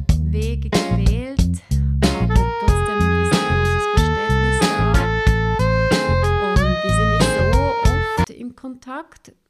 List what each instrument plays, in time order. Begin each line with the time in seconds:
0.09 fingered electric bass D#2, kick, closed hi-hat
0.41 fingered electric bass C#2, closed hi-hat
0.73 clean electric guitar G#3 C#4 F4, muted fingered electric bass stroke, snare, closed hi-hat, tambourine
0.91 fingered electric bass A#1
1.06 kick, closed hi-hat
1.39 fingered electric bass F2, kick, closed hi-hat
1.71 fingered electric bass C#2, closed hi-hat
2.03 clean electric guitar G#3 C#4 F4, snare, closed hi-hat, tambourine
2.20 fingered electric bass A#1
2.30 harmonica A4
2.36 harmonica A#4, kick, closed hi-hat
2.68 fingered electric bass F1, harmonica G#4, kick, closed hi-hat
3.00 fingered electric bass F2, closed hi-hat
3.32 clean electric guitar D#3 A3 C4 G#4, harmonica G#4, snare, closed hi-hat, tambourine
3.50 fingered electric bass F1
3.65 closed hi-hat
3.97 fingered electric bass D#2, harmonica A4, kick, closed hi-hat
4.14 muted fingered electric bass stroke
4.29 fingered electric bass C2, closed hi-hat
4.61 clean electric guitar D#3 A3 C4 G#4, harmonica G#4, snare, closed hi-hat, tambourine
4.79 fingered electric bass A1
4.94 harmonica C#4 F4 A4, kick, closed hi-hat
5.27 fingered electric bass A1, kick, closed hi-hat
5.59 fingered electric bass A1, harmonica C5, closed hi-hat
5.91 clean electric guitar D#3 A3 C4 G#4, muted fingered electric bass stroke, snare, closed hi-hat, tambourine
6.09 fingered electric bass F1
6.24 harmonica G#4, closed hi-hat
6.56 fingered electric bass C2, harmonica D#5, kick, closed hi-hat
6.89 fingered electric bass A1, closed hi-hat
7.20 clean electric guitar D#3 A3 C4 G#4, harmonica C5, snare, closed hi-hat, tambourine
7.39 fingered electric bass F1
7.53 harmonica A#4, kick, closed hi-hat
7.85 fingered electric bass F1, harmonica A4, kick, closed hi-hat
8.17 fingered electric bass F2, harmonica D4 F4 A#4, closed hi-hat